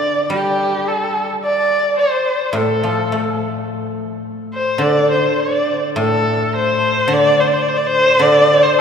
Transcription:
Already playing: D3 D5
0.30 G3 G4
0.88 A4
1.44 D5
1.99 C5
2.47 C5
2.53 A2 A4
2.83 F3
3.12 A3
4.54 C5
4.78 D3 D5
5.11 C5
5.39 D5
5.96 A2 A4
6.56 C5
7.08 D3
7.13 D5
7.40 C5
7.47 D5
7.53 C5
7.62 D5
7.69 C5
7.76 D5
7.87 C5
8.19 D3 D5
8.63 C5

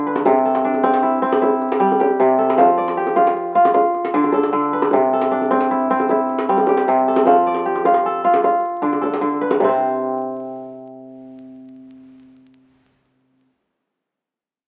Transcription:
Already playing: D3 D4 F4
0.07 B4
0.16 djembe slap, djembe tone
0.25 C3, djembe bass
0.45 A4
0.55 djembe slap
0.65 D4, djembe slap
0.74 djembe tone
0.83 C4, djembe slap, djembe bass
0.94 djembe slap
1.03 E4, djembe slap
1.22 C4
1.33 djembe slap, djembe tone
1.41 E4, djembe bass
1.62 djembe slap
1.72 djembe slap
1.80 G3
1.92 djembe slap, djembe tone
2.00 G4, djembe bass
2.20 C3
2.38 A4
2.50 djembe slap
2.58 F3, djembe bass
2.78 D5
2.88 djembe slap
2.97 G4, djembe slap
3.07 djembe tone
3.16 F4, djembe slap, djembe bass
3.27 djembe slap
3.37 djembe slap
3.55 F4
3.65 djembe slap, djembe tone
3.74 F4, djembe bass
3.94 djembe slap
4.05 djembe slap
4.14 D3 D4
4.24 djembe slap, djembe tone
4.32 A4, djembe bass
4.43 djembe slap
4.53 D3
4.73 B4
4.82 djembe slap, djembe tone
4.91 C3, djembe bass
5.13 A4
5.21 djembe slap
5.31 D4
5.42 djembe tone
5.50 C4, djembe slap, djembe bass
5.61 djembe slap
5.70 E4, djembe slap
5.90 C4
6.00 djembe tone
6.09 E4, djembe bass
6.29 djembe slap
6.38 djembe slap
6.49 G3 C4
6.58 djembe slap, djembe tone
6.67 G4, djembe bass
6.77 djembe slap
6.88 C3
7.08 A4
7.16 djembe slap, djembe tone
7.26 F3, djembe bass
7.36 djembe slap
7.47 D5
7.55 djembe slap
7.66 G4
7.75 djembe tone
7.85 F4, djembe bass
7.94 djembe slap
8.06 A4
8.24 F4
8.34 djembe slap, djembe tone
8.44 F4, djembe bass
8.82 D3 D4, djembe slap
8.93 djembe tone
9.01 A4, djembe slap, djembe bass
9.14 djembe slap
9.21 D3, djembe slap
9.33 djembe slap
9.41 B4
9.51 djembe slap, djembe tone
9.60 C3, djembe bass
9.64 C4
9.69 C5

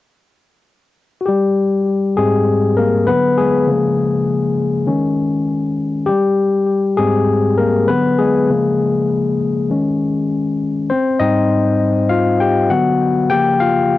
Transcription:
1.21 F#4
1.26 G3 G4
2.17 G#2 G#3 C4 G4 G#4
2.77 A#3 A#4
3.07 D3 F#3 B3 B4
3.38 G#3 G#4
3.67 C#3 F3 A#3
4.87 D#3 G#3 C#4
6.06 G3 G4
6.97 G#2 G#3 C4 G4 G#4
7.58 A#3 A#4
7.88 D3 F#3 B3 B4
8.19 G#3 G#4
8.50 C#3 F3 A#3
9.70 D#3 G#3 C#4
10.90 C4 C5
11.19 G#2 G3 C4 D#4 D#5
12.09 F4 F5
12.40 G4 G5
12.70 D3 F#3 B3 F#4 F#5
13.29 C#3 F3 A#3 G4 G5
13.60 F4 F5

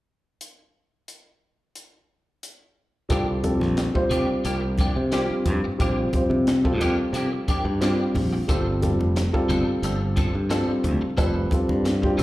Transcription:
0.41 closed hi-hat
1.08 closed hi-hat
1.75 closed hi-hat
2.43 closed hi-hat
3.09 C2 F3 G3 A#3 C4 D4 F4 G4 A4, kick, closed hi-hat
3.28 muted clean electric guitar stroke
3.43 G3 C4 F4 A4, closed hi-hat, high conga, low conga
3.61 A#1, snare, high conga
3.77 muted clean electric guitar stroke, snare, closed hi-hat
3.94 G3 C4 F4 C5, muted clean electric guitar stroke, kick
4.10 C2 F3 A#3 D4 G4, closed hi-hat, low conga
4.29 muted clean electric guitar stroke, muted fingered electric bass stroke
4.44 C2 F3 A#3 D4 G4, closed hi-hat
4.62 muted clean electric guitar stroke
4.78 F3 A#3 D4 G4, kick, closed hi-hat, high conga
4.96 C3, muted clean electric guitar stroke
5.12 F3 G3 A#3 C4 D4 F4 G4, snare, closed hi-hat
5.30 muted fingered electric bass stroke
5.46 G2, muted clean electric guitar stroke, closed hi-hat, high conga, low conga
5.63 muted fingered electric bass stroke, muted clean electric guitar stroke
5.78 A#1 F3 G3 A#3 C4 D4 F4 G4 C5, kick, closed hi-hat
5.99 muted clean electric guitar stroke
6.13 G3 C4 F4 C5, kick, closed hi-hat, high conga, low conga
6.30 C3, high conga
6.47 muted clean electric guitar stroke, snare, closed hi-hat
6.64 G3 C4 F4 A4, muted clean electric guitar stroke, kick
6.79 F2 F3 A#3 D4 G4, closed hi-hat, low conga
6.98 muted clean electric guitar stroke
7.13 C3 F3 A#3 D4 G4, closed hi-hat
7.32 muted clean electric guitar stroke
7.48 F3 A#3 D4 G4, muted fingered electric bass stroke, kick, closed hi-hat, high conga
7.65 G2, muted clean electric guitar stroke
7.80 F3 G3 A#3 C4 D4 F4 G4, snare, closed hi-hat
8.14 A#1, muted clean electric guitar stroke, open hi-hat, high conga, low conga
8.33 muted clean electric guitar stroke
8.48 G1 F3 G3 C4 D4 F4 A4, kick, closed hi-hat
8.67 muted clean electric guitar stroke
8.82 G3 C4 F4 A4, snare, closed hi-hat, high conga, low conga
9.00 F1, high conga
9.16 muted clean electric guitar stroke, snare, closed hi-hat
9.33 G3 C4 F4 A4, muted clean electric guitar stroke, kick
9.49 G1 F3 C4 D4 A4, closed hi-hat, low conga
9.67 muted clean electric guitar stroke, muted fingered electric bass stroke
9.82 G1 F3 C4 D4 A4, closed hi-hat
10.01 muted clean electric guitar stroke
10.16 F3 C4 D4 A4, kick, closed hi-hat, high conga
10.34 G2, muted clean electric guitar stroke
10.50 F3 G3 C4 D4 F4 A4, snare, closed hi-hat
10.68 muted fingered electric bass stroke
10.84 D2, muted clean electric guitar stroke, closed hi-hat, high conga, low conga
11.01 muted clean electric guitar stroke, muted fingered electric bass stroke
11.17 F1 F3 G3 C4 D4 F4 A4 B4, kick, closed hi-hat, low conga
11.36 muted clean electric guitar stroke
11.51 G3 C4 F4 A4, kick, closed hi-hat, high conga, low conga
11.69 G2, high conga
11.85 muted clean electric guitar stroke, snare, closed hi-hat
12.02 G3 C4 F4 G4, muted clean electric guitar stroke, kick
12.17 C2 F3 C4 D4 A4, closed hi-hat, low conga

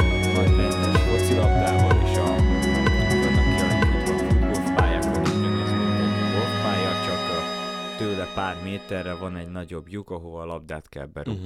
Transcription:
Already playing: F#2 D#3 F#3 A#3 C#4 D#4 F#4 C#5
0.00 C#6
0.10 F#4 D#5
0.22 F#3 F#4, shaker
0.34 C#4 A#4, shaker
0.46 F#3 F#4 D#6, kick, shaker
0.58 C#4 D#5
0.70 F#2 F#3 C#5, shaker
0.82 D#4 D#5, shaker
0.94 F#3 F#4 E5, kick, cross-stick, shaker
1.06 F#4 A#4
1.19 F#3 F#4, shaker
1.31 C#4 D#5, shaker
1.43 E3 F#3 C#5 F#5, kick, shaker
1.52 B3 C#4 E5, mid tom
1.67 F#2 F#3 F#4, shaker
1.79 E4 B4, mid tom, shaker
1.91 F#3 A#5, kick, cross-stick, shaker
2.03 F#4 E5
2.14 F#3 C#5, shaker
2.27 C#2 C#4 E5, shaker
2.38 F#3 F#4 B5, kick, shaker
2.51 C#4 B4
2.62 F#3 F#4, shaker
2.74 E4 E5, shaker
2.87 F#3 C#5, kick, cross-stick, shaker
2.98 F#4 E5, mid tom
3.10 F#3 F#4, shaker
3.22 C#4 B4, shaker
3.35 F#3 F#4, kick, shaker
3.46 C#4 E5, mid tom
3.58 F#3 C#5, shaker
3.70 E4 E5, mid tom, shaker
3.82 F#3 F#4, kick, cross-stick, shaker
3.94 F#4 B4
4.06 F#3 F#4, shaker
4.18 C#4 E5, shaker
4.30 F#3 C#5, kick, shaker
4.42 C#4 E5
4.54 C#4 C#6, shaker
4.66 C#4 C#5, shaker
4.78 E4 B5, kick, cross-stick, shaker
4.90 F#4 C#5
5.02 C#2 F#3 E5, shaker
5.14 E2 F#3 B4, shaker
5.26 G#2 F#3 F#4 D#6, snare
5.34 B3
5.41 G#4
5.48 D#5

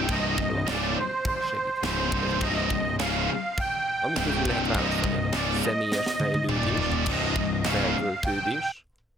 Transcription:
Already playing: G5
0.09 C1 C2 G2 C3 D#5, kick, china
0.38 C1 C2 G2, kick
0.67 C#1 C#2 G#2 C#3 D5, snare, china
0.97 C5
1.25 kick, china
1.83 C#1 C#2 G#2 C#3 C5, snare, china
2.12 C1 C2 G2 C3, kick
2.41 C1 C2 G2 C3 D#5, kick, china
2.70 C1 C2 G2, kick
2.99 C#1 C#2 G#2 C#3 F5, snare, china
3.58 G5, kick, china
4.16 C#1 C#2 G#2 C#3, snare, china
4.45 C1 C2 G2 C3, kick
4.68 F5
4.74 C1 C2 G2 C3 D#5, kick, china
5.03 C1 C2 G2, kick
5.32 C#1 C#2 G#2 C#3 D5, snare, china
5.64 D#5
5.92 snare
6.06 snare
6.20 high tom
6.34 high tom
6.49 D#1 D#2 A#2 D#3 D5, mid tom
6.63 mid tom
6.77 floor tom
6.92 floor tom
7.06 C1 C2 G2 C3 D#5, kick, china, crash
7.36 C1 C2 G2, kick
7.64 C#1 C#2 G#2 C#3 F5, snare, china
8.23 G5, kick, china

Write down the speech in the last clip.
lapot, ami, ami segíthet nekik ezen végig menni. Ami közül lehet választani az a személyes fejlődés, feltöltődés,